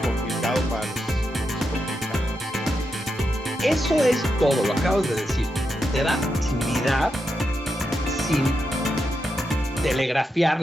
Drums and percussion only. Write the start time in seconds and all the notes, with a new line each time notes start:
0.03 kick, closed hi-hat, shaker
0.17 closed hi-hat, shaker
0.30 open hi-hat
0.43 closed hi-hat, shaker
0.56 kick, snare, closed hi-hat, shaker
0.70 closed hi-hat, shaker
0.82 open hi-hat
0.96 closed hi-hat, shaker
1.09 kick, closed hi-hat, shaker
1.23 closed hi-hat, shaker
1.35 kick, open hi-hat
1.49 closed hi-hat, shaker
1.61 kick, snare, closed hi-hat, shaker
1.75 closed hi-hat, shaker
1.88 open hi-hat
2.02 closed hi-hat, shaker
2.14 kick, closed hi-hat, shaker
2.27 closed hi-hat, shaker
2.40 open hi-hat
2.54 closed hi-hat, shaker
2.66 kick, snare, closed hi-hat, shaker
2.80 closed hi-hat, shaker
2.93 open hi-hat
3.06 closed hi-hat, shaker
3.19 kick, closed hi-hat, shaker
3.33 closed hi-hat, shaker
3.45 open hi-hat
3.59 closed hi-hat, shaker
3.72 kick, snare, closed hi-hat, shaker
3.85 closed hi-hat, shaker
3.98 open hi-hat
4.12 closed hi-hat, shaker
4.24 kick, closed hi-hat, shaker
4.38 closed hi-hat, shaker
4.51 open hi-hat
4.65 closed hi-hat, shaker
4.77 kick, snare, closed hi-hat, shaker
4.91 closed hi-hat, shaker
5.03 open hi-hat
5.17 closed hi-hat, shaker
5.29 kick, closed hi-hat, shaker
5.43 closed hi-hat, shaker
5.56 kick, open hi-hat
5.69 closed hi-hat, shaker
5.82 kick, snare, closed hi-hat, shaker
5.96 closed hi-hat, shaker
6.08 open hi-hat
6.22 closed hi-hat, shaker
6.35 kick, closed hi-hat, shaker
6.48 closed hi-hat, shaker
6.61 open hi-hat
6.75 closed hi-hat, shaker
6.87 kick, snare, closed hi-hat, shaker
7.01 closed hi-hat, shaker
7.14 open hi-hat
7.27 closed hi-hat, shaker
7.40 kick, closed hi-hat, shaker
7.54 closed hi-hat, shaker
7.66 open hi-hat
7.80 closed hi-hat, shaker
7.92 kick, snare, closed hi-hat, shaker
8.06 closed hi-hat, shaker
8.19 open hi-hat
8.33 closed hi-hat, shaker
8.45 kick, closed hi-hat, shaker
8.59 closed hi-hat, shaker
8.72 open hi-hat
8.85 closed hi-hat, shaker
8.98 kick, snare, closed hi-hat, shaker
9.11 closed hi-hat, shaker
9.24 open hi-hat
9.38 closed hi-hat, shaker
9.50 kick, closed hi-hat, shaker
9.64 closed hi-hat, shaker
9.77 kick, open hi-hat
9.90 closed hi-hat, shaker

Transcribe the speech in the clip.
complicado para los, contrincantes. Eso es todo, lo acabas de decir. Te da flexibilidad sin telegrafiar